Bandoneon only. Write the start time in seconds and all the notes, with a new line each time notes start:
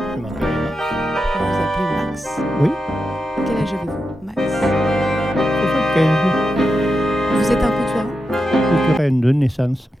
Already playing: G#4 C5 D#5
0.42 G4 A#4 D5
0.71 G#5
0.78 A#4 D#5 G5
1.15 B4 D5 G5
2.10 D5
2.23 D#4 G4 C5
4.37 G4 C5 D#5
4.53 F5
4.71 D#5
4.87 F5
5.02 G5
5.17 F5
5.37 G4 C5 D#5
6.58 G#4 C5 D#5
8.32 G#4 C5 F5
8.46 G5
8.62 G#5
8.76 G5
8.93 G5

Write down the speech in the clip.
Je m'appelle Max. Vous vous appelez Max. Oui, Quel âge avez-vous, Max? 75. Vous êtes un couturin Couturaine de naissance.